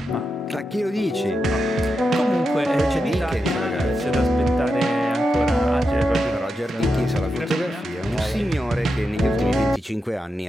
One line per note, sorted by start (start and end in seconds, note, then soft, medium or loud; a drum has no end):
0.06 0.15 C3 medium
0.06 1.41 F#3 medium
0.11 1.39 C#3 medium
0.11 1.42 B3 medium
0.11 0.44 E4 medium
0.97 1.10 E4 medium
0.97 1.10 G4 medium
1.10 1.33 G3 medium
1.10 1.29 F#4 medium
1.10 1.31 B4 medium
1.29 1.97 A3 medium
1.29 1.62 C#4 soft
1.29 1.45 E4 medium
1.29 1.96 C#5 medium
1.41 3.41 C#3 medium
1.41 3.42 F#3 medium
1.41 kick loud
1.45 3.43 B3 medium
1.45 3.44 E4 medium
1.45 crash medium
1.45 ride medium
1.78 kick medium
1.78 ride medium
1.96 2.47 B3 loud
1.96 2.45 D5 medium
1.96 ride soft
2.12 snare loud
2.12 hi-hat pedal soft
2.12 ride medium
2.32 snare soft
2.44 2.65 D4 loud
2.44 2.64 F#5 medium
2.44 ride medium
2.65 3.29 C#4 medium
2.65 3.28 E5 medium
2.65 snare soft
2.65 ride soft
2.79 kick medium
2.79 ride medium
3.13 kick medium
3.13 ride medium
3.32 kick medium
3.32 ride soft
3.44 4.13 C#3 medium
3.44 4.10 F#3 medium
3.44 4.12 B3 medium
3.44 3.54 D#4 medium
3.44 snare loud
3.44 hi-hat pedal soft
3.44 ride medium
3.55 4.15 E4 medium
3.79 4.04 A3 medium
3.79 4.02 C#5 medium
3.79 kick medium
3.79 ride soft
4.00 4.72 B3 medium
4.00 4.69 D5 medium
4.00 snare soft
4.00 ride soft
4.09 6.77 D3 medium
4.09 6.78 F#3 medium
4.13 4.44 D2 loud
4.13 6.79 B3 medium
4.13 6.81 E4 medium
4.13 kick loud
4.13 ride medium
4.46 kick medium
4.46 ride medium
4.67 5.19 C#4 loud
4.67 5.18 E5 medium
4.67 ride soft
4.81 snare loud
4.81 hi-hat pedal soft
4.81 ride medium
5.01 snare soft
5.15 5.53 D4 loud
5.15 5.52 F#5 medium
5.15 ride medium
5.34 6.02 D2 medium
5.34 snare soft
5.34 ride soft
5.48 5.84 B3 medium
5.48 5.83 D5 medium
5.48 kick medium
5.48 ride medium
5.82 6.47 C#4 medium
5.82 6.46 E5 medium
5.82 kick medium
5.82 ride medium
6.01 6.32 B1 medium
6.01 kick medium
6.01 ride soft
6.15 snare loud
6.15 hi-hat pedal soft
6.15 ride medium
6.50 ride medium
6.69 snare soft
6.69 ride soft
6.80 7.14 C2 loud
6.80 9.14 E3 medium
6.80 9.15 A3 medium
6.80 kick loud
6.80 ride medium
6.84 9.16 D4 medium
6.84 9.17 F#4 medium
7.16 kick loud
7.16 ride medium
7.36 ride soft
7.51 snare loud
7.51 hi-hat pedal soft
7.51 ride medium
7.70 snare soft
7.85 ride medium
8.03 8.67 B1 medium
8.03 snare soft
8.03 ride soft
8.18 kick medium
8.18 ride medium
8.52 kick medium
8.52 ride medium
8.71 9.02 C2 medium
8.71 kick medium
8.71 ride soft
8.85 snare loud
8.85 hi-hat pedal soft
8.85 ride medium
9.16 9.76 B1 loud
9.16 9.76 E3 medium
9.16 9.76 A3 medium
9.16 9.40 C#5 medium
9.16 kick loud
9.16 ride medium
9.20 9.41 A3 medium
9.20 9.27 C#4 soft
9.20 9.76 F#4 medium
9.27 9.76 D3 medium
9.39 9.54 B3 medium
9.39 9.53 D5 medium
9.39 snare soft
9.39 ride soft
9.52 9.76 C#4 loud
9.52 9.76 E5 medium
9.52 ride medium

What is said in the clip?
Ma A chi lo dici? Vabbè. Comunque, Poi eh, c'è Dickens, Italia, ragazzi. eh, c'è da aspettare ancora. Ah, c'è Roger, Roger Dickens alla fotografia, un Eh, signore che negli ultimi 25 anni